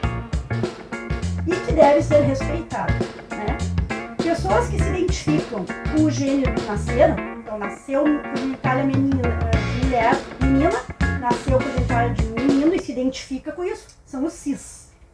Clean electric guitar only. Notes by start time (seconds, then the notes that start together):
0.03 A#3 F4 G#4 C#5
0.21 muted clean electric guitar stroke
0.32 muted clean electric guitar stroke
0.50 A#3 F4 G#4 C#5
0.80 muted clean electric guitar stroke
0.92 A#3 F4 G#4 C#5
1.10 A#3 F4 G#4 C#5
1.22 muted clean electric guitar stroke
1.38 muted clean electric guitar stroke
1.51 A#3 F4 G#4 C#5
1.69 muted clean electric guitar stroke
1.81 muted clean electric guitar stroke
2.11 A#3 F4 G#4 C#5
2.28 muted clean electric guitar stroke
2.40 A#3 F4 G#4 C#5
2.58 muted clean electric guitar stroke
2.71 muted clean electric guitar stroke
2.88 A#3 F4 G#4 C#5
3.19 muted clean electric guitar stroke
3.31 A#3 F4 G#4 C#5
3.49 A#3 F4 G#4 C#5
3.78 muted clean electric guitar stroke
3.90 A#3 F4 G#4 C#5
4.08 muted clean electric guitar stroke
4.20 muted clean electric guitar stroke
4.49 A#3 F4 G#4 C#5
4.68 muted clean electric guitar stroke
4.80 A#3 F4 G4 C#5
4.98 muted clean electric guitar stroke
5.10 muted clean electric guitar stroke
5.28 A#3 F4 G4 C#5
5.40 muted clean electric guitar stroke
5.57 muted clean electric guitar stroke
5.69 A#3 F4 G4 C#5
5.87 A#3 F4 G4 C#5
5.99 muted clean electric guitar stroke
6.17 muted clean electric guitar stroke
6.47 A#3 F4 G4 C#5
6.88 A#3 F4 G4 C#5
7.05 muted clean electric guitar stroke
7.17 A#3 F4 G4 C#5
7.36 muted clean electric guitar stroke
7.46 muted clean electric guitar stroke
7.64 A#3 F4 G4 C#5
7.76 muted clean electric guitar stroke
7.94 muted clean electric guitar stroke
8.05 A#3 F4 G4 C#5
8.24 A#3 F4 G4 C#5
8.54 muted clean electric guitar stroke
8.65 A#3 F4 G4 C#5
8.83 muted clean electric guitar stroke
8.95 muted clean electric guitar stroke
9.24 A#3 F4 G4 C#5
9.43 muted clean electric guitar stroke
9.54 C#4 F4 G#4 C#5
9.72 muted clean electric guitar stroke
9.84 muted clean electric guitar stroke
10.01 C#4 F4 G#4 C#5
10.14 muted clean electric guitar stroke
10.31 muted clean electric guitar stroke
10.42 C#4 F4 G#4 C#5
10.60 C#4 F4 G#4 C#5
10.90 muted clean electric guitar stroke
11.02 C#4 F4 G#4 C#5
11.19 muted clean electric guitar stroke
11.31 muted clean electric guitar stroke
11.60 C#4 F4 G#4 C#5
11.78 muted clean electric guitar stroke
11.90 C#4 F4 G#4 C#5
12.08 muted clean electric guitar stroke
12.20 muted clean electric guitar stroke
12.37 C#4 F4 G#4 C#5
12.67 muted clean electric guitar stroke